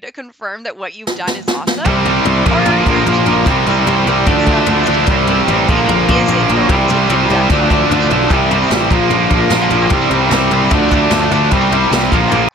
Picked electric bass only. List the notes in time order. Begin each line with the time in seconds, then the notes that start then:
1.86 C2
2.25 C2
2.46 A#1
2.66 A#1
2.85 A#1
3.05 A#1
3.26 A#1
3.46 C2
3.66 C2
3.86 C2
4.06 C2
4.26 D2
4.68 D2
4.88 D2
5.07 C2
5.47 A1
5.69 A#1
5.88 A#1
6.09 A#1
6.28 A#1
6.49 A#1
6.69 C2
6.89 C2
7.09 C2
7.29 C2
7.49 D2
7.90 D2
8.09 B1
8.30 C2
8.70 A1
8.91 A#1
9.10 A#1
9.31 A#1
9.50 A#1
9.69 A#1
9.91 C2
10.10 C2
10.30 C2
10.51 C2
10.71 D2
11.10 D2
11.31 D2
11.52 C2
11.91 C2
12.11 A#1
12.32 A#1